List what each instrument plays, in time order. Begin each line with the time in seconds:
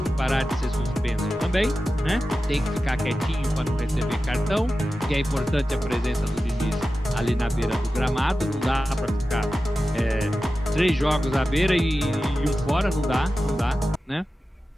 Already playing: synth drone G#2 D#3
0.06 synth stab D#3 G#3 D#4, synth arpeggio sound G#3, kick, closed hi-hat, shaker
0.18 closed hi-hat
0.28 fm bass G#1, synth arpeggio sound G#3, open hi-hat, mid tom, shaker
0.40 synth arpeggio sound G#3, closed hi-hat
0.51 kick, snare, clap, closed hi-hat, shaker
0.63 synth arpeggio sound G#3, snare, closed hi-hat
0.73 fm bass G#1, synth arpeggio sound G#3, open hi-hat, shaker
0.85 closed hi-hat, mid tom
0.96 synth arpeggio sound G#3, kick, closed hi-hat, shaker
1.08 synth arpeggio sound G#3, closed hi-hat
1.19 fm bass G#2, synth stab D#3 G#3 D#4, open hi-hat, shaker
1.31 synth arpeggio sound G#3, closed hi-hat
1.41 kick, snare, clap, closed hi-hat, mid tom, shaker
1.53 closed hi-hat
1.64 fm bass G#1, synth arpeggio sound G#3, open hi-hat, shaker
1.70 closed hi-hat
1.76 synth arpeggio sound G#3, closed hi-hat
1.86 synth stab D#3 G#3 D#4, kick, closed hi-hat, shaker
1.98 synth arpeggio sound G#3, closed hi-hat, mid tom
2.09 fm bass G#1, synth arpeggio sound G#3, open hi-hat, shaker
2.21 closed hi-hat
2.31 synth arpeggio sound G#3, kick, snare, clap, closed hi-hat, shaker
2.43 synth arpeggio sound G#3, snare, closed hi-hat
2.54 fm bass G#1, open hi-hat, mid tom
2.66 synth arpeggio sound G#3, closed hi-hat
2.76 synth arpeggio sound G#3, kick, closed hi-hat, shaker
2.89 closed hi-hat
2.99 fm bass G#2, synth stab D#3 G#3 D#4, synth arpeggio sound G#3, open hi-hat, shaker
3.11 synth arpeggio sound G#3, closed hi-hat, mid tom
3.22 kick, snare, clap, closed hi-hat, shaker
3.34 synth arpeggio sound G#3, closed hi-hat
3.44 fm bass G#1, synth arpeggio sound G#3, open hi-hat, shaker
3.50 closed hi-hat
3.56 snare, closed hi-hat
3.67 synth stab D#3 G#3 D#4, synth arpeggio sound G#3, kick, closed hi-hat, mid tom, shaker
3.79 synth arpeggio sound G#3, closed hi-hat
3.89 fm bass G#1, open hi-hat, shaker
4.01 synth arpeggio sound G#3, closed hi-hat
4.12 synth arpeggio sound G#3, kick, snare, clap, closed hi-hat, shaker
4.24 snare, closed hi-hat, mid tom
4.34 fm bass G#1, synth arpeggio sound G#3, open hi-hat, shaker
4.46 synth arpeggio sound G#3, closed hi-hat
4.57 kick, closed hi-hat, shaker
4.69 synth arpeggio sound G#3, closed hi-hat
4.80 fm bass G#2, synth stab D#3 G#3 D#4, synth arpeggio sound G#3, open hi-hat, mid tom, shaker
4.92 closed hi-hat
5.02 synth arpeggio sound G#3, kick, snare, clap, closed hi-hat, shaker
5.14 synth arpeggio sound G#3, closed hi-hat
5.25 fm bass G#1, snare, open hi-hat, shaker
5.31 closed hi-hat
5.37 synth arpeggio sound G#3, snare, closed hi-hat, mid tom, shaker
5.47 synth stab D#3 G#3 D#4, synth arpeggio sound G#3, kick, closed hi-hat, shaker
5.59 closed hi-hat
5.70 fm bass G#1, synth arpeggio sound G#3, open hi-hat, shaker
5.82 synth arpeggio sound G#3, closed hi-hat
5.92 kick, snare, clap, closed hi-hat, mid tom, shaker
6.04 synth arpeggio sound G#3, snare, closed hi-hat
6.15 fm bass G#1, synth arpeggio sound G#3, snare, open hi-hat, shaker
6.27 snare, closed hi-hat, shaker
6.37 synth arpeggio sound G#3, kick, snare, closed hi-hat, shaker
6.49 synth arpeggio sound G#3, snare, closed hi-hat, mid tom, shaker
6.60 fm bass G#1, synth stab D#3 G#3 D#4, snare, open hi-hat, shaker
6.72 synth arpeggio sound G#3, snare, closed hi-hat, shaker
6.83 synth arpeggio sound G#3, kick, snare, clap, closed hi-hat, shaker
6.95 closed hi-hat
7.05 fm bass F#1, synth arpeggio sound G#3, open hi-hat, mid tom, shaker
7.11 closed hi-hat
7.17 synth arpeggio sound G#3, snare, closed hi-hat, shaker
7.28 synth drone G#2 D#3, synth stab D#3 G#3 D#4, synth arpeggio sound G#3, kick, closed hi-hat, shaker
7.40 synth arpeggio sound G#3, closed hi-hat
7.50 fm bass G#1, open hi-hat, mid tom, shaker
7.62 synth arpeggio sound G#3, closed hi-hat
7.73 synth arpeggio sound G#3, kick, snare, clap, closed hi-hat, shaker
7.85 snare, closed hi-hat
7.95 fm bass G#1, synth arpeggio sound G#3, open hi-hat, shaker
8.07 synth arpeggio sound G#3, closed hi-hat, mid tom
8.18 kick, closed hi-hat, shaker
8.30 synth arpeggio sound G#3, closed hi-hat
8.40 fm bass G#2, synth stab D#3 G#3 D#4, synth arpeggio sound G#3, open hi-hat, shaker
8.52 closed hi-hat
8.63 synth arpeggio sound G#3, kick, snare, clap, closed hi-hat, mid tom, shaker
8.75 synth arpeggio sound G#3, closed hi-hat
8.86 fm bass G#1, open hi-hat, shaker
8.92 closed hi-hat
8.98 synth arpeggio sound G#3, closed hi-hat
9.08 synth stab D#3 G#3 D#4, synth arpeggio sound G#3, kick, closed hi-hat, shaker
9.20 closed hi-hat, mid tom
9.31 fm bass G#1, synth arpeggio sound G#3, open hi-hat, shaker
9.43 synth arpeggio sound G#3, closed hi-hat
9.53 kick, snare, clap, closed hi-hat, shaker
9.65 synth arpeggio sound G#3, snare, closed hi-hat
9.76 fm bass G#1, synth arpeggio sound G#3, open hi-hat, mid tom
9.88 closed hi-hat
9.98 synth arpeggio sound G#3, kick, closed hi-hat, shaker
10.10 synth arpeggio sound G#3, closed hi-hat
10.21 fm bass G#2, synth stab D#3 G#3 D#4, open hi-hat, shaker
10.33 synth arpeggio sound G#3, closed hi-hat, mid tom
10.43 synth arpeggio sound G#3, kick, snare, clap, closed hi-hat, shaker
10.55 closed hi-hat
10.66 fm bass G#1, synth arpeggio sound G#3, open hi-hat, shaker
10.72 closed hi-hat
10.78 synth arpeggio sound G#3, snare, closed hi-hat
10.89 synth stab D#3 G#3 D#4, kick, closed hi-hat, mid tom, shaker
11.00 synth arpeggio sound G#3, closed hi-hat
11.11 fm bass G#1, synth arpeggio sound G#3, open hi-hat, shaker
11.23 closed hi-hat
11.34 synth arpeggio sound G#3, kick, snare, clap, closed hi-hat, shaker
11.46 synth arpeggio sound G#3, snare, closed hi-hat, mid tom
11.56 fm bass G#1, open hi-hat, shaker
11.68 synth arpeggio sound G#3, closed hi-hat
11.79 synth arpeggio sound G#3, kick, closed hi-hat, shaker
11.91 closed hi-hat
12.01 fm bass G#2, synth stab D#3 G#3 D#4, synth arpeggio sound G#3, open hi-hat, mid tom, shaker
12.13 synth arpeggio sound G#3, closed hi-hat
12.24 kick, snare, clap, closed hi-hat, shaker
12.36 synth arpeggio sound G#3, closed hi-hat
12.46 fm bass G#1, synth arpeggio sound G#3, open hi-hat, shaker
12.52 closed hi-hat
12.58 closed hi-hat, mid tom
12.69 synth stab D#3 G#3 D#4, synth arpeggio sound G#3, kick, closed hi-hat, shaker
12.81 synth arpeggio sound G#3, closed hi-hat
12.91 fm bass G#1, open hi-hat, shaker
13.03 synth arpeggio sound G#3, closed hi-hat
13.14 synth arpeggio sound G#3, kick, snare, clap, closed hi-hat, mid tom, shaker
13.26 snare, closed hi-hat
13.37 fm bass G#1, synth arpeggio sound G#3, open hi-hat
13.49 synth arpeggio sound G#3, closed hi-hat
13.59 kick, closed hi-hat, shaker
13.71 synth arpeggio sound G#3, closed hi-hat, mid tom
13.82 fm bass G#1, synth stab D#3 G#3 D#4, synth arpeggio sound G#3, open hi-hat, shaker